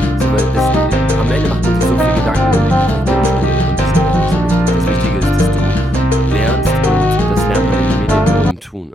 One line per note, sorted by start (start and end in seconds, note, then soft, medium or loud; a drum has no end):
0.00 0.86 C2 medium
0.00 0.14 D3 medium
0.00 0.14 D4 medium
0.00 0.15 F4 medium
0.00 cowbell medium
0.00 high conga medium
0.00 short guiro medium
0.00 maracas soft
0.20 0.50 C3 medium
0.20 0.50 C4 medium
0.20 0.50 C5 medium
0.20 high conga medium
0.20 short guiro medium
0.20 maracas medium
0.38 cowbell loud
0.38 high conga soft
0.38 long guiro medium
0.38 maracas loud
0.55 0.71 D#3 medium
0.55 0.72 C4 medium
0.55 0.71 D#4 medium
0.55 0.71 G4 medium
0.55 high conga soft
0.55 maracas soft
0.74 0.89 D#3 medium
0.74 0.85 D#4 medium
0.74 0.89 D#4 medium
0.74 0.90 G4 medium
0.74 cowbell medium
0.74 high conga loud
0.74 short guiro medium
0.74 maracas soft
0.91 1.42 G#1 medium
0.91 1.22 C3 loud
0.91 1.22 C4 loud
0.91 1.22 C5 loud
0.91 cowbell medium
0.91 short guiro medium
0.91 maracas medium
1.09 cowbell loud
1.09 high conga soft
1.09 long guiro medium
1.09 maracas medium
1.27 1.57 D#3 medium
1.27 1.57 D#4 medium
1.27 1.57 F#4 medium
1.27 high conga soft
1.27 maracas soft
1.45 2.29 A#1 medium
1.45 cowbell medium
1.45 high conga medium
1.45 short guiro medium
1.45 maracas soft
1.63 1.78 F3 medium
1.63 1.79 F4 medium
1.63 1.79 A#4 medium
1.63 high conga medium
1.63 short guiro medium
1.63 maracas medium
1.81 1.96 C3 medium
1.81 1.97 C4 medium
1.81 1.97 C5 medium
1.81 cowbell medium
1.81 high conga soft
1.81 long guiro medium
1.81 maracas medium
1.99 2.29 C3 medium
1.99 2.29 C4 medium
1.99 2.20 D#4 loud
1.99 2.29 C5 medium
1.99 high conga soft
1.99 maracas soft
2.17 2.37 D4 medium
2.17 cowbell medium
2.17 high conga loud
2.17 short guiro medium
2.17 maracas soft
2.35 2.85 G1 loud
2.35 2.50 D3 medium
2.35 2.55 C4 loud
2.35 2.50 D4 medium
2.35 2.50 F4 medium
2.35 cowbell medium
2.35 high conga soft
2.35 short guiro medium
2.35 maracas medium
2.53 2.68 D3 medium
2.53 2.70 A#3 medium
2.53 2.68 D4 medium
2.53 2.68 F4 medium
2.53 cowbell loud
2.53 high conga soft
2.53 low conga medium
2.53 long guiro medium
2.53 maracas medium
2.70 3.00 D3 medium
2.70 2.89 C4 loud
2.70 3.00 D4 medium
2.70 3.00 F4 medium
2.70 high conga soft
2.70 low conga medium
2.70 maracas soft
2.88 3.72 C2 medium
2.88 3.06 A3 medium
2.88 cowbell medium
2.88 high conga medium
2.88 short guiro medium
2.88 maracas soft
3.06 3.36 C3 medium
3.06 3.40 G3 medium
3.06 3.36 C4 medium
3.06 3.37 C5 medium
3.06 high conga medium
3.06 short guiro medium
3.06 maracas medium
3.23 cowbell loud
3.23 high conga loud
3.23 long guiro medium
3.23 maracas medium
3.42 3.57 D#3 medium
3.42 3.57 D#4 medium
3.42 3.58 G4 medium
3.42 high conga medium
3.42 maracas soft
3.59 3.75 D#3 medium
3.59 3.75 D#4 medium
3.59 3.75 G4 medium
3.59 cowbell medium
3.59 low conga medium
3.59 short guiro medium
3.59 maracas soft
3.77 4.28 G#1 medium
3.77 4.08 C3 loud
3.77 4.08 C4 loud
3.77 4.08 C5 medium
3.77 cowbell medium
3.77 short guiro medium
3.77 maracas medium
3.95 4.34 C4 medium
3.95 cowbell loud
3.95 low conga loud
3.95 long guiro medium
3.95 maracas medium
4.13 4.43 D#3 medium
4.13 4.43 D#4 medium
4.13 4.44 F#4 medium
4.13 low conga medium
4.13 maracas soft
4.31 5.15 A#1 medium
4.31 4.68 D4 medium
4.31 cowbell medium
4.31 low conga loud
4.31 short guiro medium
4.31 maracas soft
4.49 4.65 F3 medium
4.49 4.65 F4 medium
4.49 4.65 A#4 medium
4.49 low conga medium
4.49 short guiro medium
4.49 maracas medium
4.67 4.83 C3 medium
4.67 4.83 C4 medium
4.67 4.83 C5 medium
4.67 cowbell loud
4.67 high conga soft
4.67 long guiro medium
4.67 maracas loud
4.85 5.15 C3 medium
4.85 5.16 C4 loud
4.85 5.16 C5 medium
4.85 high conga soft
4.85 maracas soft
5.03 cowbell medium
5.03 high conga loud
5.03 short guiro medium
5.03 maracas soft
5.21 5.71 G1 medium
5.21 5.37 D3 medium
5.21 5.37 D4 medium
5.21 5.37 F4 medium
5.21 cowbell medium
5.21 high conga soft
5.21 short guiro medium
5.21 maracas medium
5.39 5.55 D3 medium
5.39 5.55 D4 medium
5.39 5.55 F4 medium
5.39 cowbell loud
5.39 high conga soft
5.39 low conga loud
5.39 long guiro medium
5.39 maracas medium
5.57 5.87 D3 medium
5.57 5.87 D4 medium
5.57 5.87 F4 medium
5.57 high conga soft
5.57 low conga medium
5.57 maracas soft
5.75 6.59 C2 medium
5.75 cowbell medium
5.75 high conga medium
5.75 short guiro medium
5.75 maracas soft
5.93 6.23 C3 medium
5.93 6.23 C4 medium
5.93 6.24 C5 medium
5.93 high conga medium
5.93 short guiro medium
5.93 maracas medium
6.11 cowbell loud
6.11 high conga soft
6.11 long guiro medium
6.11 maracas medium
6.30 6.45 D#3 medium
6.30 6.45 D#4 medium
6.30 6.45 G4 medium
6.30 high conga soft
6.30 maracas soft
6.48 6.62 D#3 medium
6.48 6.63 D#4 medium
6.48 6.63 G4 medium
6.48 cowbell medium
6.48 high conga loud
6.48 short guiro medium
6.48 maracas soft
6.65 7.15 G#1 loud
6.65 6.95 C3 loud
6.65 6.95 C4 loud
6.65 6.95 C5 medium
6.65 cowbell medium
6.65 short guiro medium
6.65 maracas medium
6.83 7.21 F#4 medium
6.83 cowbell loud
6.83 high conga soft
6.83 long guiro medium
6.83 maracas medium
7.01 7.30 D#3 medium
7.01 7.30 D#4 medium
7.01 7.31 F#4 medium
7.01 high conga soft
7.01 maracas soft
7.19 8.02 A#1 medium
7.19 7.55 G#4 medium
7.19 cowbell medium
7.19 high conga medium
7.19 short guiro medium
7.19 maracas soft
7.37 7.51 F3 medium
7.37 7.52 F4 medium
7.37 7.52 A#4 medium
7.37 high conga medium
7.37 short guiro medium
7.37 maracas medium
7.54 7.69 C3 medium
7.54 7.69 C4 medium
7.54 7.70 C5 medium
7.54 cowbell loud
7.54 high conga soft
7.54 long guiro medium
7.54 maracas loud
7.72 8.01 C3 medium
7.72 8.02 C4 loud
7.72 8.02 C5 medium
7.72 high conga soft
7.72 maracas soft
7.90 cowbell medium
7.90 high conga loud
7.90 short guiro medium
7.90 maracas soft
8.08 8.51 G1 loud
8.08 8.23 D3 medium
8.08 8.28 A3 loud
8.08 8.23 D4 medium
8.08 8.23 F4 medium
8.08 cowbell medium
8.08 high conga soft
8.08 short guiro medium
8.08 maracas medium
8.26 8.41 D3 medium
8.26 8.44 A#3 medium
8.26 8.41 D4 medium
8.26 8.41 F4 medium
8.26 cowbell loud
8.26 high conga soft
8.26 low conga loud
8.26 long guiro medium
8.26 maracas medium
8.44 8.51 D3 medium
8.44 8.51 B3 medium
8.44 8.51 D4 medium
8.44 8.51 F4 medium
8.44 high conga soft
8.44 low conga medium
8.44 maracas soft